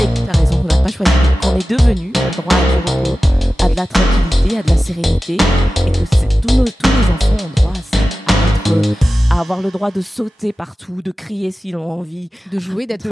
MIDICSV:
0, 0, Header, 1, 3, 480
1, 0, Start_track
1, 0, Tempo, 722892
1, 225, Time_signature, 4, 2, 24, 8
1, 7115, End_track
2, 0, Start_track
2, 0, Title_t, "Analog synth bass"
2, 0, Program_c, 0, 38
2, 0, Note_on_c, 0, 34, 90
2, 169, Note_off_c, 0, 34, 0
2, 226, Note_on_c, 0, 36, 100
2, 409, Note_off_c, 0, 36, 0
2, 466, Note_on_c, 0, 36, 90
2, 557, Note_off_c, 0, 36, 0
2, 705, Note_on_c, 0, 36, 84
2, 888, Note_off_c, 0, 36, 0
2, 946, Note_on_c, 0, 36, 87
2, 1037, Note_off_c, 0, 36, 0
2, 1185, Note_on_c, 0, 36, 87
2, 1277, Note_off_c, 0, 36, 0
2, 1426, Note_on_c, 0, 36, 86
2, 1518, Note_off_c, 0, 36, 0
2, 1665, Note_on_c, 0, 36, 98
2, 1849, Note_off_c, 0, 36, 0
2, 1905, Note_on_c, 0, 36, 90
2, 2088, Note_off_c, 0, 36, 0
2, 2145, Note_on_c, 0, 29, 105
2, 2329, Note_off_c, 0, 29, 0
2, 2386, Note_on_c, 0, 29, 91
2, 2477, Note_off_c, 0, 29, 0
2, 2625, Note_on_c, 0, 29, 83
2, 2808, Note_off_c, 0, 29, 0
2, 2866, Note_on_c, 0, 29, 85
2, 2957, Note_off_c, 0, 29, 0
2, 3105, Note_on_c, 0, 29, 87
2, 3197, Note_off_c, 0, 29, 0
2, 3345, Note_on_c, 0, 29, 85
2, 3437, Note_off_c, 0, 29, 0
2, 3585, Note_on_c, 0, 29, 97
2, 3768, Note_off_c, 0, 29, 0
2, 3825, Note_on_c, 0, 29, 86
2, 4008, Note_off_c, 0, 29, 0
2, 4065, Note_on_c, 0, 32, 102
2, 4248, Note_off_c, 0, 32, 0
2, 4305, Note_on_c, 0, 32, 94
2, 4397, Note_off_c, 0, 32, 0
2, 4545, Note_on_c, 0, 32, 83
2, 4729, Note_off_c, 0, 32, 0
2, 4785, Note_on_c, 0, 32, 84
2, 4877, Note_off_c, 0, 32, 0
2, 5026, Note_on_c, 0, 32, 86
2, 5117, Note_off_c, 0, 32, 0
2, 5266, Note_on_c, 0, 32, 83
2, 5357, Note_off_c, 0, 32, 0
2, 5506, Note_on_c, 0, 32, 96
2, 5689, Note_off_c, 0, 32, 0
2, 5746, Note_on_c, 0, 44, 92
2, 5929, Note_off_c, 0, 44, 0
2, 5986, Note_on_c, 0, 34, 96
2, 6209, Note_off_c, 0, 34, 0
2, 7115, End_track
3, 0, Start_track
3, 0, Title_t, "Drums"
3, 105, Note_on_c, 9, 42, 53
3, 105, Note_on_c, 9, 54, 31
3, 171, Note_off_c, 9, 42, 0
3, 171, Note_off_c, 9, 54, 0
3, 225, Note_on_c, 9, 36, 115
3, 225, Note_on_c, 9, 42, 77
3, 225, Note_on_c, 9, 54, 42
3, 292, Note_off_c, 9, 36, 0
3, 292, Note_off_c, 9, 42, 0
3, 292, Note_off_c, 9, 54, 0
3, 345, Note_on_c, 9, 42, 37
3, 345, Note_on_c, 9, 54, 21
3, 412, Note_off_c, 9, 42, 0
3, 412, Note_off_c, 9, 54, 0
3, 465, Note_on_c, 9, 42, 77
3, 465, Note_on_c, 9, 54, 73
3, 532, Note_off_c, 9, 42, 0
3, 532, Note_off_c, 9, 54, 0
3, 585, Note_on_c, 9, 42, 52
3, 585, Note_on_c, 9, 54, 30
3, 651, Note_off_c, 9, 42, 0
3, 651, Note_off_c, 9, 54, 0
3, 705, Note_on_c, 9, 38, 115
3, 705, Note_on_c, 9, 39, 92
3, 705, Note_on_c, 9, 42, 77
3, 705, Note_on_c, 9, 54, 42
3, 771, Note_off_c, 9, 38, 0
3, 771, Note_off_c, 9, 39, 0
3, 771, Note_off_c, 9, 42, 0
3, 771, Note_off_c, 9, 54, 0
3, 825, Note_on_c, 9, 42, 36
3, 825, Note_on_c, 9, 54, 21
3, 892, Note_off_c, 9, 42, 0
3, 892, Note_off_c, 9, 54, 0
3, 945, Note_on_c, 9, 42, 74
3, 945, Note_on_c, 9, 54, 73
3, 1011, Note_off_c, 9, 42, 0
3, 1011, Note_off_c, 9, 54, 0
3, 1065, Note_on_c, 9, 42, 51
3, 1065, Note_on_c, 9, 54, 32
3, 1131, Note_off_c, 9, 42, 0
3, 1131, Note_off_c, 9, 54, 0
3, 1185, Note_on_c, 9, 36, 114
3, 1185, Note_on_c, 9, 42, 77
3, 1185, Note_on_c, 9, 54, 41
3, 1252, Note_off_c, 9, 36, 0
3, 1252, Note_off_c, 9, 42, 0
3, 1252, Note_off_c, 9, 54, 0
3, 1305, Note_on_c, 9, 54, 21
3, 1372, Note_off_c, 9, 54, 0
3, 1426, Note_on_c, 9, 38, 62
3, 1426, Note_on_c, 9, 42, 78
3, 1426, Note_on_c, 9, 54, 74
3, 1492, Note_off_c, 9, 38, 0
3, 1492, Note_off_c, 9, 42, 0
3, 1492, Note_off_c, 9, 54, 0
3, 1545, Note_on_c, 9, 42, 51
3, 1545, Note_on_c, 9, 54, 31
3, 1612, Note_off_c, 9, 42, 0
3, 1612, Note_off_c, 9, 54, 0
3, 1666, Note_on_c, 9, 38, 118
3, 1666, Note_on_c, 9, 39, 96
3, 1666, Note_on_c, 9, 42, 75
3, 1666, Note_on_c, 9, 54, 40
3, 1732, Note_off_c, 9, 38, 0
3, 1732, Note_off_c, 9, 39, 0
3, 1732, Note_off_c, 9, 42, 0
3, 1732, Note_off_c, 9, 54, 0
3, 1786, Note_on_c, 9, 54, 20
3, 1852, Note_off_c, 9, 54, 0
3, 1905, Note_on_c, 9, 42, 78
3, 1905, Note_on_c, 9, 54, 75
3, 1972, Note_off_c, 9, 42, 0
3, 1972, Note_off_c, 9, 54, 0
3, 2026, Note_on_c, 9, 42, 53
3, 2026, Note_on_c, 9, 54, 32
3, 2092, Note_off_c, 9, 42, 0
3, 2092, Note_off_c, 9, 54, 0
3, 2145, Note_on_c, 9, 36, 111
3, 2146, Note_on_c, 9, 42, 75
3, 2146, Note_on_c, 9, 54, 42
3, 2212, Note_off_c, 9, 36, 0
3, 2212, Note_off_c, 9, 42, 0
3, 2212, Note_off_c, 9, 54, 0
3, 2266, Note_on_c, 9, 42, 38
3, 2266, Note_on_c, 9, 54, 22
3, 2332, Note_off_c, 9, 42, 0
3, 2332, Note_off_c, 9, 54, 0
3, 2386, Note_on_c, 9, 42, 78
3, 2386, Note_on_c, 9, 54, 74
3, 2452, Note_off_c, 9, 42, 0
3, 2452, Note_off_c, 9, 54, 0
3, 2506, Note_on_c, 9, 42, 51
3, 2506, Note_on_c, 9, 54, 31
3, 2572, Note_off_c, 9, 42, 0
3, 2572, Note_off_c, 9, 54, 0
3, 2625, Note_on_c, 9, 38, 113
3, 2625, Note_on_c, 9, 39, 100
3, 2625, Note_on_c, 9, 42, 80
3, 2625, Note_on_c, 9, 54, 42
3, 2692, Note_off_c, 9, 38, 0
3, 2692, Note_off_c, 9, 39, 0
3, 2692, Note_off_c, 9, 42, 0
3, 2692, Note_off_c, 9, 54, 0
3, 2746, Note_on_c, 9, 54, 21
3, 2812, Note_off_c, 9, 54, 0
3, 2866, Note_on_c, 9, 42, 77
3, 2866, Note_on_c, 9, 54, 72
3, 2932, Note_off_c, 9, 42, 0
3, 2932, Note_off_c, 9, 54, 0
3, 2986, Note_on_c, 9, 42, 51
3, 2986, Note_on_c, 9, 54, 33
3, 3053, Note_off_c, 9, 42, 0
3, 3053, Note_off_c, 9, 54, 0
3, 3105, Note_on_c, 9, 36, 113
3, 3106, Note_on_c, 9, 42, 79
3, 3106, Note_on_c, 9, 54, 43
3, 3172, Note_off_c, 9, 36, 0
3, 3172, Note_off_c, 9, 42, 0
3, 3172, Note_off_c, 9, 54, 0
3, 3226, Note_on_c, 9, 54, 21
3, 3292, Note_off_c, 9, 54, 0
3, 3345, Note_on_c, 9, 42, 78
3, 3345, Note_on_c, 9, 54, 75
3, 3412, Note_off_c, 9, 42, 0
3, 3412, Note_off_c, 9, 54, 0
3, 3466, Note_on_c, 9, 42, 49
3, 3466, Note_on_c, 9, 54, 32
3, 3532, Note_off_c, 9, 42, 0
3, 3532, Note_off_c, 9, 54, 0
3, 3585, Note_on_c, 9, 38, 115
3, 3585, Note_on_c, 9, 39, 101
3, 3585, Note_on_c, 9, 42, 79
3, 3585, Note_on_c, 9, 54, 42
3, 3651, Note_off_c, 9, 38, 0
3, 3651, Note_off_c, 9, 39, 0
3, 3651, Note_off_c, 9, 42, 0
3, 3651, Note_off_c, 9, 54, 0
3, 3705, Note_on_c, 9, 54, 22
3, 3772, Note_off_c, 9, 54, 0
3, 3825, Note_on_c, 9, 42, 79
3, 3825, Note_on_c, 9, 54, 74
3, 3892, Note_off_c, 9, 42, 0
3, 3892, Note_off_c, 9, 54, 0
3, 3945, Note_on_c, 9, 42, 53
3, 3945, Note_on_c, 9, 54, 32
3, 4011, Note_off_c, 9, 42, 0
3, 4011, Note_off_c, 9, 54, 0
3, 4065, Note_on_c, 9, 36, 117
3, 4065, Note_on_c, 9, 42, 82
3, 4065, Note_on_c, 9, 54, 42
3, 4132, Note_off_c, 9, 36, 0
3, 4132, Note_off_c, 9, 42, 0
3, 4132, Note_off_c, 9, 54, 0
3, 4186, Note_on_c, 9, 42, 39
3, 4186, Note_on_c, 9, 54, 21
3, 4252, Note_off_c, 9, 42, 0
3, 4252, Note_off_c, 9, 54, 0
3, 4306, Note_on_c, 9, 42, 82
3, 4306, Note_on_c, 9, 54, 75
3, 4372, Note_off_c, 9, 42, 0
3, 4372, Note_off_c, 9, 54, 0
3, 4426, Note_on_c, 9, 42, 53
3, 4426, Note_on_c, 9, 54, 32
3, 4492, Note_off_c, 9, 42, 0
3, 4492, Note_off_c, 9, 54, 0
3, 4546, Note_on_c, 9, 38, 118
3, 4546, Note_on_c, 9, 39, 99
3, 4546, Note_on_c, 9, 42, 80
3, 4546, Note_on_c, 9, 54, 42
3, 4612, Note_off_c, 9, 38, 0
3, 4612, Note_off_c, 9, 39, 0
3, 4612, Note_off_c, 9, 42, 0
3, 4612, Note_off_c, 9, 54, 0
3, 4666, Note_on_c, 9, 42, 38
3, 4666, Note_on_c, 9, 54, 21
3, 4732, Note_off_c, 9, 42, 0
3, 4732, Note_off_c, 9, 54, 0
3, 4785, Note_on_c, 9, 42, 78
3, 4785, Note_on_c, 9, 54, 70
3, 4852, Note_off_c, 9, 42, 0
3, 4852, Note_off_c, 9, 54, 0
3, 4906, Note_on_c, 9, 42, 52
3, 4906, Note_on_c, 9, 54, 31
3, 4972, Note_off_c, 9, 42, 0
3, 4972, Note_off_c, 9, 54, 0
3, 5025, Note_on_c, 9, 36, 117
3, 5025, Note_on_c, 9, 42, 80
3, 5025, Note_on_c, 9, 54, 41
3, 5092, Note_off_c, 9, 36, 0
3, 5092, Note_off_c, 9, 42, 0
3, 5092, Note_off_c, 9, 54, 0
3, 5145, Note_on_c, 9, 42, 37
3, 5145, Note_on_c, 9, 54, 20
3, 5212, Note_off_c, 9, 42, 0
3, 5212, Note_off_c, 9, 54, 0
3, 5265, Note_on_c, 9, 38, 62
3, 5265, Note_on_c, 9, 42, 80
3, 5265, Note_on_c, 9, 54, 70
3, 5332, Note_off_c, 9, 38, 0
3, 5332, Note_off_c, 9, 42, 0
3, 5332, Note_off_c, 9, 54, 0
3, 5385, Note_on_c, 9, 42, 53
3, 5385, Note_on_c, 9, 54, 31
3, 5452, Note_off_c, 9, 42, 0
3, 5452, Note_off_c, 9, 54, 0
3, 5506, Note_on_c, 9, 38, 117
3, 5506, Note_on_c, 9, 39, 103
3, 5506, Note_on_c, 9, 42, 82
3, 5506, Note_on_c, 9, 54, 40
3, 5572, Note_off_c, 9, 38, 0
3, 5572, Note_off_c, 9, 39, 0
3, 5572, Note_off_c, 9, 42, 0
3, 5572, Note_off_c, 9, 54, 0
3, 5627, Note_on_c, 9, 42, 37
3, 5627, Note_on_c, 9, 54, 21
3, 5693, Note_off_c, 9, 42, 0
3, 5693, Note_off_c, 9, 54, 0
3, 5746, Note_on_c, 9, 42, 80
3, 5746, Note_on_c, 9, 54, 74
3, 5812, Note_off_c, 9, 42, 0
3, 5812, Note_off_c, 9, 54, 0
3, 5866, Note_on_c, 9, 42, 55
3, 5866, Note_on_c, 9, 54, 31
3, 5932, Note_off_c, 9, 42, 0
3, 5932, Note_off_c, 9, 54, 0
3, 5985, Note_on_c, 9, 36, 105
3, 5985, Note_on_c, 9, 49, 90
3, 6052, Note_off_c, 9, 36, 0
3, 6052, Note_off_c, 9, 49, 0
3, 7115, End_track
0, 0, End_of_file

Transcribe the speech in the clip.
Et tu as raison qu'on n'a pas choisi d'être. Qu'on est devenu a droit à du repos à de la tranquillité à de la sérénité. Et que tous nos tous les enfants ont droit à ça à être euh, à avoir le droit de sauter partout de crier s'ils ont envie de jouer d'être